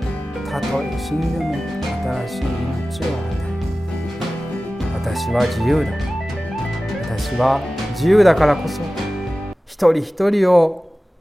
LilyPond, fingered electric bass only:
\new Staff \with { instrumentName = "Fingered electric bass" } { \clef bass \time 4/4 \key g \major \tempo 4 = 101 d,4 d,2 ees,8 r8 | e,4 e,2 e8 r8 | e,4 e,2 a,,8 r8 | d,4 a,,4 g,,4 g,,8 g,,8 | }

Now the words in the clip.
たとえ死んでも新しい命を与え。私は自由だ。私は自由だからこそ一人一人を